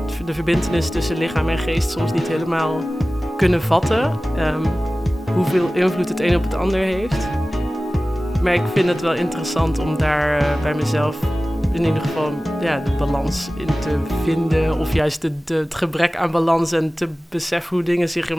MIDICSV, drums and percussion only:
0, 0, Header, 1, 2, 480
1, 0, Start_track
1, 0, Tempo, 821918
1, 796, Time_signature, 4, 2, 24, 8
1, 8757, End_track
2, 0, Start_track
2, 0, Title_t, "Drums"
2, 73, Note_on_c, 9, 42, 98
2, 131, Note_off_c, 9, 42, 0
2, 200, Note_on_c, 9, 42, 39
2, 258, Note_off_c, 9, 42, 0
2, 314, Note_on_c, 9, 38, 117
2, 314, Note_on_c, 9, 42, 64
2, 372, Note_off_c, 9, 38, 0
2, 372, Note_off_c, 9, 42, 0
2, 440, Note_on_c, 9, 42, 41
2, 498, Note_off_c, 9, 42, 0
2, 553, Note_on_c, 9, 42, 93
2, 611, Note_off_c, 9, 42, 0
2, 680, Note_on_c, 9, 42, 39
2, 738, Note_off_c, 9, 42, 0
2, 793, Note_on_c, 9, 42, 68
2, 796, Note_on_c, 9, 36, 110
2, 852, Note_off_c, 9, 42, 0
2, 854, Note_off_c, 9, 36, 0
2, 920, Note_on_c, 9, 42, 41
2, 978, Note_off_c, 9, 42, 0
2, 1033, Note_on_c, 9, 42, 97
2, 1035, Note_on_c, 9, 36, 109
2, 1091, Note_off_c, 9, 42, 0
2, 1094, Note_off_c, 9, 36, 0
2, 1158, Note_on_c, 9, 42, 41
2, 1217, Note_off_c, 9, 42, 0
2, 1272, Note_on_c, 9, 38, 117
2, 1272, Note_on_c, 9, 42, 71
2, 1330, Note_off_c, 9, 38, 0
2, 1330, Note_off_c, 9, 42, 0
2, 1400, Note_on_c, 9, 42, 39
2, 1459, Note_off_c, 9, 42, 0
2, 1515, Note_on_c, 9, 42, 101
2, 1573, Note_off_c, 9, 42, 0
2, 1643, Note_on_c, 9, 42, 41
2, 1701, Note_off_c, 9, 42, 0
2, 1755, Note_on_c, 9, 36, 112
2, 1755, Note_on_c, 9, 42, 65
2, 1814, Note_off_c, 9, 36, 0
2, 1814, Note_off_c, 9, 42, 0
2, 1881, Note_on_c, 9, 42, 39
2, 1939, Note_off_c, 9, 42, 0
2, 1993, Note_on_c, 9, 38, 62
2, 1993, Note_on_c, 9, 42, 98
2, 1996, Note_on_c, 9, 36, 102
2, 2051, Note_off_c, 9, 38, 0
2, 2051, Note_off_c, 9, 42, 0
2, 2054, Note_off_c, 9, 36, 0
2, 2121, Note_on_c, 9, 42, 39
2, 2179, Note_off_c, 9, 42, 0
2, 2235, Note_on_c, 9, 38, 119
2, 2235, Note_on_c, 9, 42, 69
2, 2293, Note_off_c, 9, 38, 0
2, 2293, Note_off_c, 9, 42, 0
2, 2361, Note_on_c, 9, 42, 38
2, 2420, Note_off_c, 9, 42, 0
2, 2473, Note_on_c, 9, 42, 94
2, 2532, Note_off_c, 9, 42, 0
2, 2600, Note_on_c, 9, 42, 40
2, 2658, Note_off_c, 9, 42, 0
2, 2713, Note_on_c, 9, 42, 70
2, 2715, Note_on_c, 9, 36, 117
2, 2772, Note_off_c, 9, 42, 0
2, 2774, Note_off_c, 9, 36, 0
2, 2840, Note_on_c, 9, 42, 41
2, 2898, Note_off_c, 9, 42, 0
2, 2954, Note_on_c, 9, 42, 91
2, 2956, Note_on_c, 9, 36, 107
2, 3013, Note_off_c, 9, 42, 0
2, 3014, Note_off_c, 9, 36, 0
2, 3082, Note_on_c, 9, 42, 38
2, 3140, Note_off_c, 9, 42, 0
2, 3195, Note_on_c, 9, 38, 124
2, 3195, Note_on_c, 9, 42, 68
2, 3254, Note_off_c, 9, 38, 0
2, 3254, Note_off_c, 9, 42, 0
2, 3320, Note_on_c, 9, 42, 39
2, 3379, Note_off_c, 9, 42, 0
2, 3434, Note_on_c, 9, 42, 98
2, 3493, Note_off_c, 9, 42, 0
2, 3560, Note_on_c, 9, 42, 40
2, 3619, Note_off_c, 9, 42, 0
2, 3674, Note_on_c, 9, 42, 62
2, 3676, Note_on_c, 9, 36, 116
2, 3733, Note_off_c, 9, 42, 0
2, 3735, Note_off_c, 9, 36, 0
2, 3801, Note_on_c, 9, 42, 38
2, 3859, Note_off_c, 9, 42, 0
2, 3913, Note_on_c, 9, 42, 96
2, 3971, Note_off_c, 9, 42, 0
2, 4041, Note_on_c, 9, 42, 38
2, 4100, Note_off_c, 9, 42, 0
2, 4155, Note_on_c, 9, 38, 125
2, 4155, Note_on_c, 9, 42, 69
2, 4214, Note_off_c, 9, 38, 0
2, 4214, Note_off_c, 9, 42, 0
2, 4283, Note_on_c, 9, 42, 40
2, 4342, Note_off_c, 9, 42, 0
2, 4397, Note_on_c, 9, 42, 92
2, 4455, Note_off_c, 9, 42, 0
2, 4524, Note_on_c, 9, 42, 41
2, 4583, Note_off_c, 9, 42, 0
2, 4638, Note_on_c, 9, 36, 117
2, 4638, Note_on_c, 9, 42, 65
2, 4696, Note_off_c, 9, 36, 0
2, 4696, Note_off_c, 9, 42, 0
2, 4763, Note_on_c, 9, 42, 39
2, 4822, Note_off_c, 9, 42, 0
2, 4877, Note_on_c, 9, 42, 89
2, 4878, Note_on_c, 9, 36, 106
2, 4935, Note_off_c, 9, 42, 0
2, 4936, Note_off_c, 9, 36, 0
2, 5003, Note_on_c, 9, 42, 38
2, 5062, Note_off_c, 9, 42, 0
2, 5117, Note_on_c, 9, 38, 127
2, 5117, Note_on_c, 9, 42, 65
2, 5175, Note_off_c, 9, 38, 0
2, 5175, Note_off_c, 9, 42, 0
2, 5243, Note_on_c, 9, 42, 38
2, 5301, Note_off_c, 9, 42, 0
2, 5356, Note_on_c, 9, 42, 91
2, 5414, Note_off_c, 9, 42, 0
2, 5484, Note_on_c, 9, 42, 39
2, 5542, Note_off_c, 9, 42, 0
2, 5598, Note_on_c, 9, 36, 119
2, 5600, Note_on_c, 9, 42, 62
2, 5657, Note_off_c, 9, 36, 0
2, 5658, Note_off_c, 9, 42, 0
2, 5726, Note_on_c, 9, 42, 36
2, 5784, Note_off_c, 9, 42, 0
2, 5838, Note_on_c, 9, 36, 99
2, 5838, Note_on_c, 9, 38, 64
2, 5838, Note_on_c, 9, 42, 89
2, 5896, Note_off_c, 9, 38, 0
2, 5896, Note_off_c, 9, 42, 0
2, 5897, Note_off_c, 9, 36, 0
2, 5964, Note_on_c, 9, 42, 36
2, 6022, Note_off_c, 9, 42, 0
2, 6078, Note_on_c, 9, 38, 120
2, 6078, Note_on_c, 9, 42, 60
2, 6136, Note_off_c, 9, 38, 0
2, 6136, Note_off_c, 9, 42, 0
2, 6204, Note_on_c, 9, 42, 36
2, 6262, Note_off_c, 9, 42, 0
2, 6314, Note_on_c, 9, 42, 89
2, 6373, Note_off_c, 9, 42, 0
2, 6443, Note_on_c, 9, 42, 38
2, 6501, Note_off_c, 9, 42, 0
2, 6556, Note_on_c, 9, 42, 62
2, 6556, Note_on_c, 9, 63, 26
2, 6557, Note_on_c, 9, 36, 107
2, 6615, Note_off_c, 9, 42, 0
2, 6615, Note_off_c, 9, 63, 0
2, 6616, Note_off_c, 9, 36, 0
2, 6681, Note_on_c, 9, 42, 35
2, 6739, Note_off_c, 9, 42, 0
2, 6796, Note_on_c, 9, 36, 106
2, 6796, Note_on_c, 9, 42, 85
2, 6796, Note_on_c, 9, 63, 60
2, 6854, Note_off_c, 9, 42, 0
2, 6854, Note_off_c, 9, 63, 0
2, 6855, Note_off_c, 9, 36, 0
2, 6922, Note_on_c, 9, 42, 36
2, 6922, Note_on_c, 9, 63, 36
2, 6980, Note_off_c, 9, 42, 0
2, 6980, Note_off_c, 9, 63, 0
2, 7035, Note_on_c, 9, 38, 119
2, 7035, Note_on_c, 9, 42, 61
2, 7035, Note_on_c, 9, 63, 26
2, 7093, Note_off_c, 9, 38, 0
2, 7093, Note_off_c, 9, 42, 0
2, 7093, Note_off_c, 9, 63, 0
2, 7160, Note_on_c, 9, 42, 35
2, 7218, Note_off_c, 9, 42, 0
2, 7274, Note_on_c, 9, 42, 88
2, 7274, Note_on_c, 9, 63, 63
2, 7332, Note_off_c, 9, 42, 0
2, 7332, Note_off_c, 9, 63, 0
2, 7400, Note_on_c, 9, 42, 37
2, 7400, Note_on_c, 9, 63, 34
2, 7459, Note_off_c, 9, 42, 0
2, 7459, Note_off_c, 9, 63, 0
2, 7514, Note_on_c, 9, 42, 59
2, 7514, Note_on_c, 9, 63, 25
2, 7516, Note_on_c, 9, 36, 113
2, 7572, Note_off_c, 9, 42, 0
2, 7572, Note_off_c, 9, 63, 0
2, 7574, Note_off_c, 9, 36, 0
2, 7640, Note_on_c, 9, 42, 37
2, 7698, Note_off_c, 9, 42, 0
2, 7753, Note_on_c, 9, 42, 91
2, 7753, Note_on_c, 9, 63, 65
2, 7812, Note_off_c, 9, 42, 0
2, 7812, Note_off_c, 9, 63, 0
2, 7878, Note_on_c, 9, 42, 36
2, 7878, Note_on_c, 9, 63, 32
2, 7937, Note_off_c, 9, 42, 0
2, 7937, Note_off_c, 9, 63, 0
2, 7993, Note_on_c, 9, 38, 112
2, 7993, Note_on_c, 9, 42, 62
2, 7993, Note_on_c, 9, 63, 25
2, 8051, Note_off_c, 9, 38, 0
2, 8051, Note_off_c, 9, 42, 0
2, 8051, Note_off_c, 9, 63, 0
2, 8118, Note_on_c, 9, 42, 37
2, 8177, Note_off_c, 9, 42, 0
2, 8233, Note_on_c, 9, 42, 89
2, 8233, Note_on_c, 9, 63, 61
2, 8291, Note_off_c, 9, 42, 0
2, 8291, Note_off_c, 9, 63, 0
2, 8357, Note_on_c, 9, 42, 37
2, 8357, Note_on_c, 9, 63, 35
2, 8416, Note_off_c, 9, 42, 0
2, 8416, Note_off_c, 9, 63, 0
2, 8473, Note_on_c, 9, 42, 62
2, 8473, Note_on_c, 9, 63, 28
2, 8476, Note_on_c, 9, 36, 107
2, 8531, Note_off_c, 9, 42, 0
2, 8531, Note_off_c, 9, 63, 0
2, 8534, Note_off_c, 9, 36, 0
2, 8601, Note_on_c, 9, 42, 37
2, 8659, Note_off_c, 9, 42, 0
2, 8714, Note_on_c, 9, 42, 84
2, 8714, Note_on_c, 9, 63, 63
2, 8717, Note_on_c, 9, 36, 99
2, 8757, Note_off_c, 9, 36, 0
2, 8757, Note_off_c, 9, 42, 0
2, 8757, Note_off_c, 9, 63, 0
2, 8757, End_track
0, 0, End_of_file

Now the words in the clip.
de verbindenis tussen lichaam en geest soms niet helemaal kunnen vatten. ehm, hoeveel invloed het een op het ander heeft. Maar ik vind het wel interessant om daar eh, bij mezelf in ieder geval ja, de balans in te vinden. Of juist de, de, het gebrek aan balans en te beseffen hoe dingen zich in